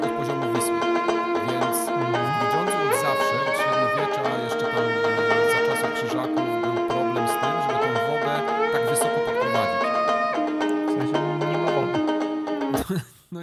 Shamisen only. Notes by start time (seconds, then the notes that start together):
0.02 A#3 F4
0.29 A#3 F4
0.42 A#3 F4
0.55 A#3 F4
0.81 A#3 F4
0.95 A#3 F4
1.08 A#3 F4
1.35 A#3 F4
1.48 A#3 F4
1.61 A#3 F4
1.87 A#3 F4
2.01 A#3 F4
2.14 G#3 D#4
2.40 G#3 D#4
2.53 G#3 D#4
2.67 G#3 D#4
2.93 G#3 D#4
3.07 G#3 D#4
3.20 G#3 D#4
3.46 G#3 D#4
3.59 G#3 D#4
3.72 G#3 D#4
3.99 G#3 D#4
4.11 G#3 D#4
4.25 D#3 A#3
4.51 D#3 A#3
4.64 D#3 A#3
4.77 D#3 A#3
5.04 D#3 A#3
5.17 D#3 A#3
5.30 D#3 A#3
5.57 D#3 A#3
5.71 D#3 A#3
5.83 D#3 A#3
6.10 D#3 A#3
6.24 D#3 A#3
6.37 A#3 F4
6.63 A#3 F4
6.76 A#3 F4
6.90 A#3 F4
7.16 A#3 F4
7.29 A#3 F4
7.43 A#3 F4
7.69 A#3 F4
7.82 A#3 F4
7.95 A#3 F4
8.21 A#3 F4
8.35 A#3 F4
8.48 A#3 F4
8.75 A#3 F4
8.87 A#3 F4
9.01 A#3 F4
9.27 A#3 F4
9.41 A#3 F4
9.54 A#3 F4
9.81 A#3 F4
9.94 A#3 F4
10.08 A#3 F4
10.34 A#3 F4
10.47 A#3 F4
10.61 G#3 D#4
10.88 G#3 D#4
11.00 G#3 D#4
11.14 G#3 D#4
11.41 G#3 D#4
11.53 G#3 D#4
11.67 G#3 D#4
11.94 G#3 D#4
12.07 G#3 D#4
12.20 G#3 D#4
12.47 G#3 D#4
12.61 G#3 D#4
12.74 D#3 A#3